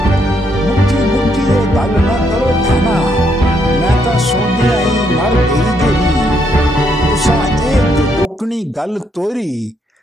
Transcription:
Already playing: D4 D5
0.05 G1 G2 G3 D4 G4 A#4 G5, taiko
0.30 G2
0.53 G1 G2 G3 A#4 D5
0.77 G1 G2 G3 D4, taiko
1.01 G3
1.25 G1 G2 G3, taiko high
1.48 G1 G2 G3 D4, taiko mid
1.73 G1 G2 G3 A#3, taiko low
1.97 E1 E2 B3 E4 G4 B4 E5, taiko
2.21 E2
2.46 E1 E2 G3 B3 G5
2.69 E1 E2 B3 E4, taiko
2.94 E3 A5
3.18 E1 E2 G3 B3
3.41 E1 E2 B3 E4 G5, taiko
3.66 E1 E2 B3
3.89 B1 B2 D#3 B3 F#4 F#5, taiko
4.14 B2
4.37 B1 B2 B3 D#5
4.61 B1 B2 B3 F#4, taiko
4.84 A3 B3 A4
5.09 B1 B2 B3
5.33 B1 B2 B3 F#4, taiko
5.57 B1 B2 B3 D#4
5.81 D1 D2 D3 F#3 D4 A4 F#5, taiko
6.05 D2
6.29 D2 D3 F#3 A5
6.53 D2 D3 F#3 D4, taiko
6.77 D3 G4 B5
7.02 D2 D3 F#3
7.25 D2 D3 F#3 D4 A5, taiko
7.43 F#5
7.50 D2 D3 F#3 A3
7.59 E5
7.73 G1 G2 A#3 D4 G4 A#4 D5, taiko
7.98 G2
8.22 G2 G3 A#3

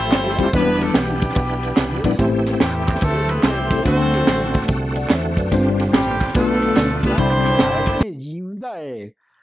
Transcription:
Already playing: F3 A3 C4 E4 G4 A4 C5 E5
0.00 A1
0.12 G1, snare, clap, ride, tambourine
0.39 F1 G3 C4 E4 F4 G4, kick, ride, tambourine
0.52 E1 E3 G3 B3 D4 E4 G4 B4, kick, ride, tambourine
0.81 A3 A4, snare, ride, tambourine
0.94 B1 G3 B3 D4 G4, snare, clap, ride, tambourine
1.21 kick, ride, tambourine
1.29 snare
1.35 B1, kick, ride, tambourine
1.63 ride, tambourine
1.77 C2, snare, clap, ride, tambourine
2.04 A#1 G3 B3 D4 E4 D5, kick, ride, tambourine
2.18 A1 A2 A3 C4 E4 G4 C5, kick, ride, tambourine
2.46 snare, ride, tambourine
2.60 E2 G3 C4 E4 G4, snare, clap, ride, tambourine
2.87 kick, clap, ride, tambourine
2.95 snare
3.01 D2 A3 C4 E4 A4, kick, ride, tambourine
3.29 B3 B4, ride, tambourine
3.43 C2 C4 E4 G4 C5, snare, clap, ride, tambourine
3.71 A3 C4 E4 G4 A4, kick, ride, tambourine
3.85 D2 D3 A3 C4 D4 F#4 A4 C5, kick, ride, tambourine
4.13 snare, ride, tambourine
4.27 A1, snare, clap, ride, tambourine
4.54 kick, ride, tambourine
4.62 snare
4.68 C2, kick, ride, tambourine
4.96 D5 F#5, ride, tambourine
5.10 E2 C5 E5, snare, clap, ride, tambourine
5.37 F#2 B4 D5, kick, ride, tambourine
5.51 G1 G2 G3 C4 D4 F4 C5, kick, ride, tambourine
5.79 snare, ride, tambourine
5.93 A1 G3 C4 D4 G4, snare, clap, ride, tambourine
6.20 kick, clap, ride, tambourine
6.28 snare
6.34 B1 B2 A3 B3 D4 F4 A4 B4, kick, ride, tambourine
6.62 ride, tambourine
6.77 D2, snare, clap, ride, tambourine
7.03 C#2 A3 B3 D4 F4 G4 B4, kick, ride, tambourine
7.18 C2 C3 G3 C4 D4 E4 G4 C5 B5, kick, ride, tambourine
7.45 snare, ride, tambourine
7.59 G1, snare, clap, ride, tambourine
7.86 kick, ride, tambourine
7.94 snare

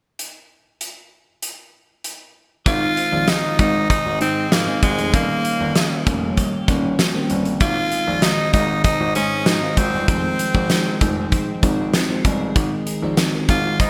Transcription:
0.19 closed hi-hat
0.81 closed hi-hat
1.42 closed hi-hat
2.04 closed hi-hat
2.66 G#1 D#3 G#3 C4 D#4 F4, kick, closed hi-hat
2.97 C4, closed hi-hat
3.12 A#1 D#3 G#3 C4 D#4
3.28 G#3 D#4, snare, closed hi-hat
3.58 G#1 D#3 G#3 C4 D#4, kick, closed hi-hat
3.90 D#4 G#4, kick, closed hi-hat
4.06 G#1
4.20 G#2 D#3 G#3 C4 D#4, closed hi-hat
4.52 G#2 A#3 G#4, snare, closed hi-hat
4.67 D#3 G#3 C4 D#4
4.83 G#1 G#3 C4, kick, closed hi-hat
4.98 F1, closed hi-hat
5.13 G1 D#3 G3 A#3 C#4, kick, closed hi-hat
5.45 C#4, closed hi-hat
5.59 G1 D#3 G3 A#3 C#4
5.75 A#3, snare, closed hi-hat
6.06 F1 D#3 G3 A#3 C#4, kick, closed hi-hat
6.37 G4, kick, closed hi-hat
6.68 G1 D#3 G3 A#3 C#4, kick, closed hi-hat
6.99 G4, snare, closed hi-hat
7.14 D#3 G3 A#3 C4
7.30 G1 C#4, closed hi-hat
7.45 closed hi-hat
7.60 G#1 D#3 G#3 C4 D#4 F4, kick, closed hi-hat
7.92 G#3, closed hi-hat
8.06 A#1 D#3 G#3 C4 D#4
8.22 D#3 D#4, snare, closed hi-hat
8.53 G#1 D#3 G#3 C4 D#4, kick, closed hi-hat
8.84 C4 D#4, kick, closed hi-hat
9.00 G#1
9.15 G#2 D#3 G#3 C#4 D#4 C5, closed hi-hat
9.46 G#2 C4 D#4, snare, closed hi-hat
9.61 D#3 G#3 C4 F4
9.77 G#1 G#3 C4, kick, closed hi-hat
9.93 G1
10.08 F1 D#3 F3 G#3 C4 D#4, kick, closed hi-hat
10.39 G#3, closed hi-hat
10.55 G#1 F3 G#3 C4 D#4, kick
10.70 D#3, snare, closed hi-hat
11.01 F1 F3 G#3 C4 D#4, kick, closed hi-hat
11.32 C4, kick, closed hi-hat
11.62 G#1 F3 G#3 C4 D#4, kick, closed hi-hat
11.94 C4, snare, closed hi-hat
12.09 F3 G#3 C4 D#4
12.25 G1 G#3, kick, closed hi-hat
12.55 G#1 D#3 G#3 C4 D#4, kick, closed hi-hat
12.87 G#3, closed hi-hat
13.02 A#1 D#3 G#3 C4 D#4
13.17 D#3, snare, closed hi-hat
13.48 G#1 D#3 G#3 C4 D#4 F4, kick, closed hi-hat
13.80 C4 D#4, kick, closed hi-hat

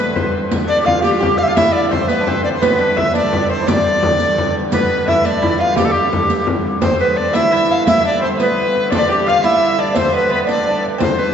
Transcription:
Already playing: G2 D3 B3 B4
0.16 C5, riq, frame drum
0.51 riq, frame drum
0.68 D4 D5, frame drum
0.82 G4 F5
0.86 F4 F5, frame drum
1.02 G4, riq, frame drum
1.11 F4
1.18 G4, riq
1.23 frame drum
1.38 F5
1.43 E5
1.48 F4 F5
1.56 E4 E5, riq, frame drum
1.72 D5, frame drum
1.90 C4 C5, frame drum
2.08 B3 B4, riq, frame drum
2.21 D4
2.27 C4 C5, riq, frame drum
2.44 D5
2.56 C5
2.62 G2 D3 B3 B4, riq, frame drum
2.79 D4, frame drum
2.97 E4 E5, frame drum
3.14 D4 D5, riq, frame drum
3.27 D4
3.33 riq, frame drum
3.37 D4
3.49 C4 C5
3.61 E4
3.67 D4 D5, riq, frame drum
3.86 frame drum
4.03 frame drum
4.20 riq, frame drum
4.38 riq, frame drum
4.72 B3 B4, riq, frame drum
4.91 frame drum
5.08 E4 E5, frame drum
5.25 D4 D5, riq, frame drum
5.42 E4, riq, frame drum
5.59 F4 F5
5.75 G4, riq, frame drum
5.85 A4
5.90 G4
5.95 riq, frame drum
6.12 riq, frame drum
6.30 riq
6.47 frame drum
6.81 G2 D3 C4 C5, riq, frame drum
6.99 B3 B4, riq
7.16 D4 D5, frame drum
7.33 E4 E5, riq, frame drum
7.50 E4 E5, frame drum
7.71 F5
7.86 E4 E5, riq, frame drum
8.05 D4 D5, riq
8.21 C4 C5, frame drum
8.39 B3 B4, riq, frame drum
8.57 frame drum
8.91 D4 D5, riq, frame drum
8.95 C5 D5
9.08 G4, riq
9.27 F4 F5, frame drum
9.44 E4 E5, riq, frame drum
9.62 frame drum
9.78 D4 D5
9.95 C4 C5, riq, frame drum
10.13 B3 B4, riq, frame drum
10.29 B3 B4
10.34 B4
10.47 D4 D5, riq, frame drum
10.66 D4, frame drum
10.84 frame drum
10.98 G2 D3 C4 C5, riq, frame drum
11.19 B4, riq

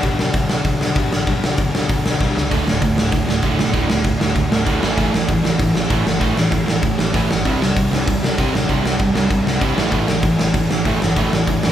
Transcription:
0.03 B1 G2 D3 G3, kick, open hi-hat
0.19 B1 G2 D3, snare
0.34 B1 G2 D3, kick, open hi-hat
0.50 B1 G2 D3, snare
0.65 B1 G2 D3, kick, open hi-hat
0.81 B1 G2 D3, snare
0.95 B1 G2 D3 G3, kick, open hi-hat
1.11 A1 G2 D3, snare
1.27 B1 G2 D3 G3, kick, open hi-hat
1.43 B1 G2 D3, snare
1.58 B1 G2 D3, kick, open hi-hat
1.74 B1 G2 D3, snare
1.89 B1 G2 D3, kick, open hi-hat
2.06 B1 G2 D3, snare
2.21 B1 G2 D3 G3, kick, snare
2.35 C#2 G2 D3, snare
2.51 D1 D2 A2 D3, kick, open hi-hat
2.67 D1 D2 A2, snare
2.82 D1 D2 A2, kick, open hi-hat
2.97 D1 D2 A2, snare
3.12 D1 D2 A2, kick, open hi-hat
3.28 D1 D2 A2, snare
3.43 D2 A2 D3, kick, open hi-hat
3.58 B1 D2 A2, snare
3.73 D1 D2 A2 D3, kick, open hi-hat
3.88 D1 D2 A2, snare
4.04 D1 D2 A2, kick, open hi-hat
4.19 D1 D2 A2, snare
4.35 D1 D2 A2, kick, open hi-hat
4.51 D1 D2 A2, snare
4.67 D1 D2 A2 D3, kick, open hi-hat
4.82 A1 A2 E3 A3, snare
4.96 A1 A2 E3 A3, kick, open hi-hat
5.12 A1 A2 E3, snare
5.27 A1 A2 E3, kick, open hi-hat
5.44 A1 A2 E3, snare
5.57 A1 A2 E3, kick, open hi-hat
5.74 A1 A2 E3, snare
5.87 A1 A2 E3 A3, kick, open hi-hat
6.05 G1 A2 E3, snare
6.20 A1 A2 E3 A3, kick, open hi-hat
6.35 A1 A2 E3, snare
6.51 A1 A2 E3, kick, open hi-hat
6.66 A1 A2 E3, snare
6.82 A1 A2 E3, kick, open hi-hat
6.98 A1 A2 E3, snare
7.14 A1 A2 E3 A3, kick, open hi-hat
7.30 G1 A2 E3, snare
7.45 C2 C3 G3 C4, kick, open hi-hat
7.61 C2 C3 G3, snare
7.76 C2 C3 G3, kick, open hi-hat
7.91 C2 C3 G3, snare
8.07 C2 C3 G3, kick, open hi-hat
8.23 C2 C3 G3, snare
8.38 C2 C3 G3 C4, kick, open hi-hat
8.54 A1 C3 G3, snare
8.69 C2 C3 G3 C4, kick, open hi-hat
8.85 C2 C3 G3, snare
8.99 C2 C3 G3, kick, open hi-hat
9.14 C2 C3 G3, snare
9.29 C2 C3 G3, kick, open hi-hat
9.44 C2 C3 G3, snare
9.59 C2 C3 G3 C4, kick, open hi-hat
9.74 A1 A2 E3 A3, snare
9.90 A1 A2 E3 A3, kick, open hi-hat
10.07 A1 A2 E3, snare
10.23 A1 A2 E3, kick, open hi-hat
10.38 A1 A2 E3, snare
10.54 A1 A2 E3, kick, open hi-hat
10.70 A1 A2 E3, snare
10.84 A1 A2 E3 A3, kick, open hi-hat
11.00 G1 A2 E3, snare
11.16 A1 A2 E3 A3, kick, open hi-hat
11.32 A1 A2 E3, snare
11.47 A1 A2 E3, kick, open hi-hat
11.62 A1 A2 E3, snare

